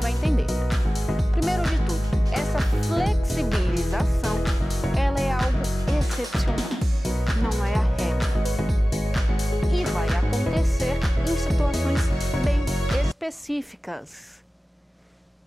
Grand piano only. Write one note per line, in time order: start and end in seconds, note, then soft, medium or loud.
0.00 0.23 B3 medium
0.00 0.23 F#4 medium
0.00 0.23 A#4 medium
0.00 0.23 B4 medium
0.00 0.23 F#5 medium
0.25 0.42 B3 medium
0.25 0.42 F#4 medium
0.25 0.42 A#4 medium
0.25 0.42 B4 medium
0.25 0.42 D#5 medium
0.49 0.82 B3 medium
0.49 0.82 F#4 medium
0.49 0.82 A#4 medium
0.49 0.82 B4 medium
0.49 0.82 D#5 loud
0.85 1.05 G#3 medium
0.85 1.05 F#4 medium
0.85 1.05 G#4 medium
0.85 1.05 B4 medium
0.85 1.05 F#5 medium
1.09 1.34 G#3 medium
1.09 1.34 F#4 medium
1.09 1.34 G#4 medium
1.09 1.34 B4 medium
1.09 1.34 D#5 loud
1.42 1.59 G#3 medium
1.42 1.59 F#4 medium
1.42 1.59 G#4 medium
1.42 1.59 B4 medium
1.42 1.59 D#5 medium
1.79 2.10 G#3 medium
1.79 2.10 F#4 medium
1.79 2.10 G#4 medium
1.79 2.10 B4 medium
1.79 2.10 F#5 medium
2.13 2.30 G#3 medium
2.13 2.30 F#4 medium
2.13 2.30 G#4 medium
2.13 2.30 B4 medium
2.13 2.30 D#5 loud
2.36 2.70 G#3 medium
2.36 2.70 F#4 medium
2.36 2.70 G#4 medium
2.36 2.70 B4 medium
2.36 2.70 D#5 loud
2.73 2.92 G#3 medium
2.73 2.92 F#4 medium
2.73 2.92 G#4 medium
2.73 2.92 B4 medium
2.73 2.92 F#5 medium
2.96 3.21 E3 medium
2.96 3.21 E4 medium
2.96 3.21 G#4 medium
2.96 3.21 B4 medium
2.96 3.21 D#5 loud
3.30 3.47 E3 medium
3.30 3.47 E4 medium
3.30 3.47 G#4 medium
3.30 3.47 B4 medium
3.30 3.47 D#5 medium
3.66 3.98 E3 medium
3.66 3.98 E4 medium
3.66 3.98 G#4 medium
3.66 3.98 B4 medium
3.66 3.98 E5 medium
4.00 4.17 E3 medium
4.00 4.17 E4 medium
4.00 4.17 G#4 medium
4.00 4.17 B4 medium
4.00 4.17 D#5 loud
4.24 4.57 E3 medium
4.24 4.57 E4 medium
4.24 4.57 G#4 medium
4.24 4.57 B4 medium
4.24 4.57 D#5 loud
4.60 4.80 F#3 medium
4.60 4.80 E4 medium
4.60 4.80 F#4 medium
4.60 4.80 A#4 medium
4.60 4.80 D#5 medium
4.84 5.09 F#3 medium
4.84 5.09 E4 medium
4.84 5.09 F#4 medium
4.84 5.09 A#4 medium
4.84 5.09 C#5 loud
5.17 5.34 F#3 medium
5.17 5.34 E4 medium
5.17 5.34 F#4 medium
5.17 5.34 A#4 medium
5.17 5.34 C#5 medium
5.54 5.85 F#3 medium
5.54 5.85 E4 medium
5.54 5.85 F#4 medium
5.54 5.85 A#4 medium
5.54 5.85 D#5 medium
5.88 6.05 F#3 medium
5.88 6.05 E4 medium
5.88 6.05 F#4 medium
5.88 6.05 A#4 medium
5.88 6.05 C#5 medium
6.34 6.45 F#3 medium
6.34 6.45 E4 medium
6.34 6.45 F#4 medium
6.34 6.45 A#4 medium
6.34 6.45 D#5 medium
6.48 6.63 F#3 loud
6.48 6.63 E4 medium
6.48 6.63 F#4 medium
6.48 6.63 A#4 medium
6.48 6.63 D#5 loud
7.05 7.22 B3 medium
7.05 7.22 F#4 medium
7.05 7.22 A#4 medium
7.05 7.22 B4 medium
7.05 7.22 D#5 medium
7.41 7.73 B3 medium
7.41 7.73 F#4 medium
7.41 7.73 A#4 medium
7.41 7.73 B4 medium
7.41 7.73 F#5 medium
7.75 7.92 B3 medium
7.75 7.92 F#4 medium
7.75 7.92 A#4 medium
7.75 7.92 B4 medium
7.75 7.92 D#5 loud
7.99 8.32 B3 medium
7.99 8.32 F#4 medium
7.99 8.32 A#4 medium
7.99 8.32 B4 medium
7.99 8.32 D#5 loud
8.35 8.55 G#3 medium
8.35 8.55 F#4 medium
8.35 8.55 G#4 medium
8.35 8.55 B4 medium
8.35 8.55 F#5 medium
8.59 8.84 G#3 medium
8.59 8.84 F#4 medium
8.59 8.84 G#4 medium
8.59 8.84 B4 medium
8.59 8.84 D#5 loud
8.92 9.09 G#3 medium
8.92 9.09 F#4 medium
8.92 9.09 G#4 medium
8.92 9.09 B4 medium
8.92 9.09 D#5 medium
9.29 9.60 G#3 medium
9.29 9.60 F#4 medium
9.29 9.60 G#4 medium
9.29 9.60 B4 medium
9.29 9.60 F#5 medium
9.63 9.80 G#3 medium
9.63 9.80 F#4 medium
9.63 9.80 G#4 medium
9.63 9.80 B4 medium
9.63 9.80 D#5 medium
9.86 10.20 G#3 medium
9.86 10.20 F#4 medium
9.86 10.20 G#4 medium
9.86 10.20 B4 medium
9.86 10.20 D#5 loud
10.23 10.42 G#3 medium
10.23 10.42 F#4 medium
10.23 10.42 G#4 medium
10.23 10.42 B4 medium
10.23 10.42 F#5 medium
10.46 10.72 E3 medium
10.46 10.71 E4 medium
10.46 10.71 G#4 medium
10.46 10.71 B4 medium
10.46 10.71 D#5 loud
10.80 10.97 E3 medium
10.80 10.97 E4 medium
10.80 10.97 G#4 medium
10.80 10.97 B4 medium
10.80 10.97 D#5 medium
11.16 11.48 E3 medium
11.16 11.48 E4 medium
11.16 11.48 G#4 medium
11.16 11.48 B4 medium
11.16 11.48 E5 medium
11.50 11.67 E3 medium
11.50 11.67 E4 medium
11.50 11.67 G#4 medium
11.50 11.67 B4 medium
11.50 11.67 D#5 medium
11.74 12.07 E3 medium
11.74 12.07 E4 medium
11.74 12.07 G#4 medium
11.74 12.07 B4 medium
11.74 12.07 D#5 loud
12.10 12.30 F#3 medium
12.10 12.30 E4 medium
12.10 12.30 F#4 medium
12.10 12.30 A#4 medium
12.10 12.30 D#5 medium
12.34 12.59 F#3 medium
12.34 12.59 E4 medium
12.34 12.59 F#4 medium
12.34 12.59 A#4 medium
12.34 12.59 C#5 loud
12.67 12.84 F#3 medium
12.67 12.84 E4 medium
12.67 12.84 F#4 medium
12.67 12.84 A#4 medium
12.67 12.84 C#5 medium
13.04 13.12 F#3 medium
13.04 13.12 E4 medium
13.04 13.12 F#4 medium
13.04 13.12 A#4 medium
13.04 13.12 D#5 medium